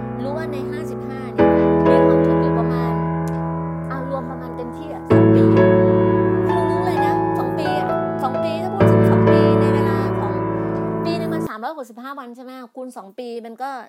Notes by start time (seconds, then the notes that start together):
Already playing: B1 B2 A3 F#4 B4 D5
1.38 E2 E3 G#3 E4 B4 D5
1.85 G#3 E4 B4 C#5
5.10 A1 A2 F#3 E4 A4 C#5
5.56 F#3 E4 A4 C#5
6.49 A5
6.97 G#5
7.65 F#5
7.89 E5
8.34 E5
8.80 A1 A2 F#3 E4 A4 D5
9.27 F#3 E4 A4 D5